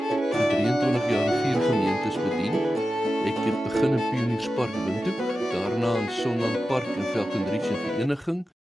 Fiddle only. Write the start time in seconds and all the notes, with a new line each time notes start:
0.01 A4
0.19 B4
0.32 D5
0.50 E5
0.64 F#5
0.82 C#5
0.95 D5
1.13 E5
1.27 F#5
1.58 B4
1.72 A4
1.87 G#4
2.01 A4
2.17 B4
2.31 G#4
2.46 A4
2.64 B4
2.77 A4
3.98 A4
4.15 C#5
4.28 A4
4.44 B4
4.58 C#5
4.73 D5
4.88 E5
5.04 C#5
5.19 B4
5.29 C#5
5.35 D5
5.50 C#5
5.66 B4
5.80 B4
5.95 G#4
6.08 F#4
6.38 C#5
6.54 B4
6.69 D5
6.85 C#5
6.99 D5
7.14 C#5
7.30 C#5
7.45 B4
7.59 B4
7.74 C#5
7.89 B4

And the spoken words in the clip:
vir 23 jaar in vier gemeentes bedien. Ek het begin in Pionierspark Windhoek, daarna in Sonland Park in Falconridge en Vereniging.